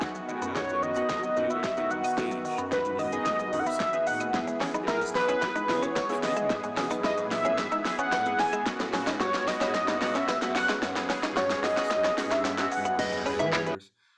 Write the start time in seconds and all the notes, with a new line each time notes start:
0.01 B1 D#3 B3 D#4 F#4, kick, snare, shaker
0.15 F#3, shaker
0.29 D#3, shaker
0.42 F#2 B3, shaker
0.55 D#3 B3 D#4 F#4 C#5, kick, snare, shaker
0.69 shaker
0.83 D#3 D#5, shaker
0.96 B3 D#4 F#4, shaker
1.09 D#3, kick, snare, shaker
1.23 G#1 F#3, shaker
1.37 F#2 D#3 B3 D#4 F#4, shaker
1.50 B3 E5, shaker
1.64 G#1 D#3, kick, snare, shaker
1.77 B3 D#4 F#4, shaker
1.90 D#3 F#5, shaker
2.04 D#5, shaker
2.18 B1 D#3 B3 D#4 F#4, kick, snare, closed hi-hat, shaker
2.31 F#3, closed hi-hat, shaker
2.45 D#3, open hi-hat, shaker
2.58 F#2 B3, closed hi-hat, shaker
2.72 D#3 B3 D#4 F#4 B4, kick, snare, closed hi-hat, shaker
2.85 closed hi-hat, shaker
2.99 D#3 D#5, open hi-hat, shaker
3.12 B3 D#4 G#4, closed hi-hat, shaker
3.26 D#3, kick, snare, closed hi-hat, shaker
3.39 G#1 F#3, closed hi-hat, shaker
3.53 F#2 D#3 B3 D#4 F#4, open hi-hat, shaker
3.59 F#5
3.66 B3 E5, closed hi-hat, shaker
3.80 G#1 D#3, kick, snare, closed hi-hat, shaker
3.93 B3 D#4 G#4, closed hi-hat, shaker
4.07 D#3 F#5, open hi-hat, shaker
4.20 D#5, closed hi-hat, shaker
4.34 E2 E3 B3 E4 G#4, kick, snare, closed hi-hat, shaker
4.47 G#3, muted clean electric guitar stroke, closed hi-hat, shaker
4.61 E3 C#4, snare, open hi-hat, tambourine, shaker
4.74 B1 B3 D#4, closed hi-hat, shaker
4.88 E3 B3 E4 G#4 A#4, kick, snare, closed hi-hat, tambourine, shaker
5.01 muted clean electric guitar stroke, closed hi-hat, shaker
5.15 E3 B4, snare, open hi-hat, tambourine, shaker
5.28 B3 C#4 E4 G#4, closed hi-hat, shaker
5.42 E3, kick, snare, closed hi-hat, tambourine, shaker
5.56 C#2 G#3 D#4, closed hi-hat, shaker
5.69 B1 E3 B3 E4 G#4, muted clean electric guitar stroke, snare, open hi-hat, tambourine, shaker
5.83 B3 C#4 C#5, closed hi-hat, shaker
5.96 C#2 E3 B3, kick, snare, closed hi-hat, tambourine, shaker
6.09 B3 E4 G#4, closed hi-hat, shaker
6.23 E3 D#5, muted clean electric guitar stroke, snare, open hi-hat, tambourine, shaker
6.37 G#3 E5, closed hi-hat, shaker
6.50 E2 E3 B3 E4 G#4, kick, snare, closed hi-hat, tambourine, shaker
6.64 G#3, muted clean electric guitar stroke, closed hi-hat, shaker
6.77 E3 C#4, snare, open hi-hat, tambourine, shaker
6.91 B1 B3 D#4, closed hi-hat, shaker
7.04 E3 B3 E4 G#4 D#5, kick, snare, closed hi-hat, tambourine, shaker
7.18 muted clean electric guitar stroke, closed hi-hat, shaker
7.31 E3 E5, snare, open hi-hat, tambourine, shaker
7.45 B3 C#4 E4 G#4, closed hi-hat, shaker
7.58 E3, kick, snare, closed hi-hat, tambourine, shaker
7.72 C#2 G#3 D#4, closed hi-hat, shaker
7.85 B1 E3 B3 E4 G#4, muted clean electric guitar stroke, snare, open hi-hat, tambourine, shaker
7.99 B3 C#4 F#5, closed hi-hat, shaker
8.12 F2 E3 B3, kick, snare, closed hi-hat, tambourine, shaker
8.26 B3 E4 G#4, closed hi-hat, shaker
8.39 E3 G#5, muted clean electric guitar stroke, snare, open hi-hat, tambourine, shaker
8.53 G#3 E5, closed hi-hat, shaker
8.66 F#2 C#3 F#3 B3 C#4 F#4, kick, snare, closed hi-hat, tambourine, shaker
8.80 B3, muted clean electric guitar stroke, snare, closed hi-hat, shaker
8.93 F#3 C#4, snare, open hi-hat, tambourine, shaker
9.07 C#2 C#4 D#4, snare, closed hi-hat, shaker
9.20 F#3 B3 C#4 F#4 C#5, kick, snare, closed hi-hat, tambourine, shaker
9.34 muted clean electric guitar stroke, snare, closed hi-hat, shaker
9.47 F#3 D#5, snare, open hi-hat, tambourine, shaker
9.61 B3 C#4 E4, snare, closed hi-hat, shaker
9.74 F#3, kick, snare, closed hi-hat, tambourine, shaker
9.88 D#2 B3 D#4, snare, closed hi-hat, shaker
10.01 C#2 F#3 B3 C#4 F#4, muted clean electric guitar stroke, snare, open hi-hat, tambourine, shaker
10.15 C#4 E5, snare, closed hi-hat, shaker
10.28 D#2 F#3 B3, kick, snare, closed hi-hat, tambourine, shaker
10.42 B3 C#4 F#4, snare, closed hi-hat, shaker
10.55 F#3 F#5, muted clean electric guitar stroke, snare, open hi-hat, shaker
10.69 G#3 F#5, snare, closed hi-hat, shaker
10.82 F#2 F#3 B3 C#4 F#4 G#4, kick, snare, closed hi-hat, tambourine, shaker
10.96 B3, muted clean electric guitar stroke, snare, closed hi-hat, shaker
11.09 F#3 C#4, snare, open hi-hat, tambourine, shaker
11.23 C#2 C#4 D#4, snare, closed hi-hat, shaker
11.36 F#3 B3 C#4 F#4 C#5, kick, snare, closed hi-hat, tambourine, shaker
11.50 muted clean electric guitar stroke, snare, closed hi-hat, shaker
11.64 F#3 D#5, snare, open hi-hat, tambourine, shaker
11.77 B3 C#4 F#4, snare, closed hi-hat, shaker
11.90 F#3, kick, snare, closed hi-hat, tambourine, shaker
12.04 D#2 B3 C#4, snare, closed hi-hat, shaker
12.18 C#2 F#3 B3 C#4 F#4, muted clean electric guitar stroke, snare, open hi-hat, tambourine, shaker
12.31 C#4 D#4 E5, snare, closed hi-hat, shaker
12.45 D#2 F#3 C#4, snare, closed hi-hat, tambourine, shaker
12.58 B3 C#4 F#4, snare, closed hi-hat, shaker
12.72 F#3 F#5, muted clean electric guitar stroke, open hi-hat, shaker
12.85 B3 F#5, closed hi-hat, shaker
12.99 E2 E3 B3 E4 G#4 B4 D#5, kick, closed hi-hat, crash, tambourine, impact, shaker
13.12 muted clean electric guitar stroke, closed hi-hat, shaker
13.26 B3 C#4 E4 G#4 B4, open hi-hat, tambourine, shaker
13.39 E3 D#4 E5, closed hi-hat, shaker
13.53 E4 C#5, kick, snare, clap, closed hi-hat, tambourine, shaker
13.66 B3 E4 G#4 B4, muted clean electric guitar stroke, closed hi-hat, shaker